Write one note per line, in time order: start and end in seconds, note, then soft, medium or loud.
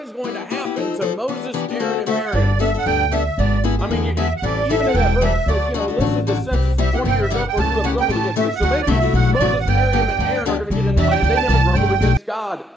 0.24 0.42 G3 soft
0.24 0.42 B3 medium
0.24 0.42 E4 medium
0.24 0.42 G4 medium
0.50 0.60 G3 medium
0.50 0.60 B3 medium
0.50 0.60 E4 medium
0.50 0.61 G4 medium
0.65 0.76 B3 soft
0.65 0.76 E4 soft
0.65 0.76 G4 soft
0.76 0.94 F3 medium
0.76 0.94 C4 medium
0.76 0.95 D#4 medium
0.76 0.95 A4 medium
1.01 1.12 F3 medium
1.01 1.12 C4 medium
1.01 1.12 D#4 medium
1.01 1.12 A4 medium
1.28 1.46 E3 medium
1.28 1.47 B3 medium
1.28 1.47 D4 medium
1.28 1.47 G4 medium
1.54 1.64 E3 medium
1.54 1.64 B3 medium
1.54 1.64 D4 medium
1.54 1.65 G4 medium
1.69 1.79 B3 soft
1.69 1.80 D4 soft
1.69 1.80 G4 soft
1.79 1.98 D3 medium
1.79 1.98 A3 medium
1.79 1.98 C4 medium
1.79 1.99 F#4 medium
1.79 1.99 A4 medium
2.06 2.17 D3 medium
2.06 2.17 A3 medium
2.06 2.17 C4 medium
2.06 2.17 F#4 medium
2.06 2.17 A4 medium
2.06 2.25 E5 medium
2.25 2.34 F#5 medium
2.32 2.75 G1 medium
2.32 2.51 G3 medium
2.32 2.51 B3 medium
2.32 2.51 D4 medium
2.32 2.51 A4 medium
2.32 2.58 D5 medium
2.59 2.69 G3 medium
2.59 2.70 B3 medium
2.59 2.70 D4 medium
2.59 2.70 A4 medium
2.59 2.76 E5 medium
2.74 2.85 B3 soft
2.74 2.85 D4 soft
2.74 2.85 A4 soft
2.74 2.85 F#5 medium
2.86 3.28 D2 medium
2.86 3.04 G3 medium
2.86 3.04 B3 medium
2.86 3.04 D4 medium
2.86 3.04 A4 medium
2.86 3.13 G5 medium
3.12 3.22 G3 medium
3.12 3.22 B3 medium
3.12 3.22 D4 medium
3.12 3.23 A4 medium
3.12 3.39 E5 medium
3.38 3.80 G#1 medium
3.38 3.56 D3 medium
3.38 3.56 G#3 medium
3.38 3.57 B3 medium
3.38 3.57 E4 medium
3.38 3.57 G#4 medium
3.38 3.63 D5 medium
3.64 3.74 D3 medium
3.64 3.74 G#3 medium
3.64 3.74 B3 medium
3.64 3.74 E4 medium
3.64 3.75 G#4 medium
3.79 3.90 B3 soft
3.79 3.90 E4 soft
3.79 3.90 G#4 soft
3.90 4.32 E2 medium
3.90 4.09 D3 medium
3.90 4.09 G#3 medium
3.90 4.09 B3 medium
3.90 4.09 E4 medium
3.90 4.09 G#4 medium
4.17 4.27 D3 medium
4.17 4.27 G#3 medium
4.17 4.27 B3 medium
4.17 4.27 E4 medium
4.17 4.27 G#4 medium
4.17 4.33 E5 medium
4.37 4.44 F#5 medium
4.42 4.84 A1 medium
4.42 4.61 E3 medium
4.42 4.61 G3 medium
4.42 4.61 C4 medium
4.42 4.61 E4 medium
4.42 4.61 A4 medium
4.42 4.70 D5 medium
4.69 4.79 E3 medium
4.69 4.80 G3 medium
4.69 4.80 C4 medium
4.69 4.80 E4 medium
4.69 4.80 A4 medium
4.69 4.87 E5 medium
4.84 4.94 C4 soft
4.84 4.94 E4 soft
4.84 4.95 A4 medium
4.84 4.95 F#5 medium
4.94 5.36 E1 medium
4.94 5.13 E3 medium
4.94 5.13 G3 medium
4.94 5.13 C4 medium
4.94 5.13 E4 medium
4.94 5.13 A4 medium
4.94 5.22 G5 medium
5.21 5.31 E3 medium
5.21 5.31 G3 medium
5.21 5.32 C4 medium
5.21 5.32 E4 medium
5.21 5.32 A4 medium
5.21 5.49 E5 medium
5.46 5.88 D2 medium
5.46 5.66 D3 medium
5.46 5.66 F#3 medium
5.46 5.66 A3 soft
5.46 5.66 D4 medium
5.46 5.66 F#4 medium
5.46 5.72 D5 medium
5.74 5.84 D3 medium
5.74 5.84 F#3 medium
5.74 5.84 A3 medium
5.74 5.84 D4 medium
5.74 5.84 F#4 medium
5.88 6.00 A3 soft
5.88 6.00 D4 soft
5.88 5.99 F#4 soft
5.98 6.41 A1 medium
5.98 6.18 D3 medium
5.98 6.18 F#3 medium
5.98 6.18 A3 medium
5.98 6.19 D4 medium
5.98 6.19 F#4 medium
6.27 6.36 D3 medium
6.27 6.37 F#3 medium
6.27 6.37 A3 medium
6.27 6.37 D4 medium
6.27 6.37 F#4 medium
6.51 6.93 C2 medium
6.51 6.70 C3 medium
6.51 6.71 G3 medium
6.51 6.71 C4 medium
6.51 6.71 E4 medium
6.51 6.71 G4 medium
6.78 6.88 C3 medium
6.78 6.88 G3 medium
6.78 6.89 C4 medium
6.78 6.89 E4 medium
6.78 6.89 G4 medium
6.78 6.94 E5 medium
6.93 7.04 C4 soft
6.93 7.04 E4 soft
6.93 7.04 G4 soft
6.93 6.99 F#5 medium
7.04 7.46 G1 medium
7.04 7.23 C3 medium
7.04 7.23 G3 medium
7.04 7.23 C4 medium
7.04 7.23 E4 medium
7.04 7.23 G4 medium
7.04 7.21 G5 medium
7.22 7.31 E5 medium
7.30 7.41 C3 medium
7.30 7.41 G3 medium
7.30 7.41 C4 medium
7.30 7.41 E4 medium
7.30 7.41 G4 medium
7.30 7.46 F#5 medium
7.48 7.58 G5 medium
7.57 7.98 C#2 medium
7.57 7.75 C#3 medium
7.57 7.75 E3 medium
7.57 7.75 A3 medium
7.57 7.75 C#4 medium
7.57 7.75 G4 medium
7.57 7.85 A5 medium
7.84 7.93 C#3 medium
7.84 7.94 E3 medium
7.84 7.94 A3 medium
7.84 7.94 C#4 medium
7.84 7.94 G4 medium
7.84 7.91 F#5 medium
7.98 8.09 A3 soft
7.98 8.09 C#4 soft
7.98 8.09 G4 soft
7.98 8.11 G5 medium
8.09 8.51 A2 medium
8.09 8.27 C#3 medium
8.09 8.28 E3 medium
8.09 8.28 A3 medium
8.09 8.28 C#4 medium
8.09 8.28 G4 medium
8.09 8.35 A5 medium
8.36 8.46 C#3 medium
8.36 8.46 E3 medium
8.36 8.46 A3 medium
8.36 8.46 C#4 medium
8.36 8.46 G4 loud
8.36 8.54 E5 medium
8.55 8.81 F#5 medium
8.61 8.82 D2 medium
8.61 8.80 D3 medium
8.61 8.80 F#3 medium
8.61 8.80 A3 medium
8.61 8.80 E4 medium
8.61 8.80 F#4 medium
8.82 8.89 D5 medium
8.87 9.09 C2 medium
8.87 8.97 D3 medium
8.87 8.98 F#3 medium
8.87 8.98 A3 medium
8.87 8.98 E4 medium
8.87 8.98 F#4 medium
8.87 9.13 E5 medium
9.02 9.14 A3 soft
9.02 9.13 E4 soft
9.02 9.13 F#4 medium
9.13 9.36 B1 medium
9.13 9.32 D3 medium
9.13 9.32 F#3 medium
9.13 9.32 A3 medium
9.13 9.32 E4 medium
9.13 9.33 F#4 medium
9.13 9.31 F#5 medium
9.33 9.59 D5 medium
9.39 9.62 A1 medium
9.39 9.50 D3 medium
9.39 9.50 F#3 medium
9.39 9.51 A3 medium
9.39 9.51 E4 medium
9.39 9.51 F#4 medium
9.60 9.67 F#5 medium
9.65 10.07 G1 medium
9.65 9.85 D3 medium
9.65 9.85 G3 medium
9.65 9.85 B3 medium
9.65 9.85 D4 medium
9.65 9.85 G4 medium
9.65 10.41 G5 medium
9.93 10.02 D3 medium
9.93 10.03 G3 medium
9.93 10.03 B3 medium
9.93 10.03 D4 medium
9.93 10.03 G4 medium
10.08 10.19 B3 soft
10.08 10.19 D4 soft
10.08 10.18 G4 medium
10.18 10.60 D2 medium
10.18 10.37 D3 medium
10.18 10.37 G3 medium
10.18 10.37 B3 medium
10.18 10.37 D4 medium
10.18 10.38 G4 medium
10.46 10.55 D3 medium
10.46 10.55 G3 medium
10.46 10.55 B3 medium
10.46 10.56 D4 medium
10.46 10.56 G4 medium
10.70 10.96 C2 medium
10.70 10.89 C3 medium
10.70 10.89 E3 medium
10.70 10.89 D4 medium
10.70 10.89 G4 medium
10.96 11.22 E2 medium
10.96 11.07 C3 medium
10.96 11.07 E3 medium
10.96 11.07 D4 medium
10.96 11.07 G4 medium
10.96 11.12 E5 medium
11.11 11.23 E3 soft
11.11 11.23 D4 soft
11.11 11.22 G4 medium
11.11 11.38 G5 medium
11.22 11.48 D2 medium
11.22 11.41 C3 medium
11.22 11.42 E3 medium
11.22 11.42 D4 medium
11.22 11.42 G4 medium
11.37 11.76 A5 loud
11.48 11.74 C2 loud
11.48 11.59 C3 medium
11.48 11.59 E3 medium
11.48 11.60 D4 medium
11.48 11.60 G4 loud
11.73 12.00 G1 medium
11.73 11.93 G3 medium
11.73 11.94 A3 medium
11.73 11.94 D4 medium
11.73 11.94 G4 medium
11.73 12.17 G5 medium
12.01 12.17 B1 medium
12.01 12.11 G3 medium
12.01 12.12 A3 medium
12.01 12.12 D4 medium
12.01 12.12 G4 medium